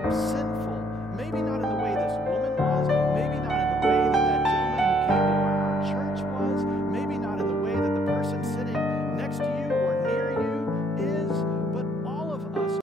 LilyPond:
<<
  \new Staff \with { instrumentName = "Grand piano" } { \time 4/4 \key g \minor \tempo 4 = 94 << { c''2 r8 g''16 fis''16 d''8 c''8 | c''8 d''4 fis''8 fis''8 g''8 a''8 fis''8 | g''2. r8 g'8 | bes'8 d''4 ees''4 d''8 c''8 bes'8 |
a'4 r2 r8 g'8 | } \\ { ees'2 r2 | fis'2 a'2 | bes'2. r4 | d'2 r2 |
cis'2 r2 | } >> }
  \new Staff \with { instrumentName = "Grand piano" } { \clef bass \time 4/4 \key g \minor <a,, a,>2 <a c' ees'>2 | <d,, d,>2 <fis a d'>2 | <g,, g,>2 <g bes d'>2 | g,8 d8 bes8 d8 bes2 |
a,8 e8 g8 e8 g2 | }
>>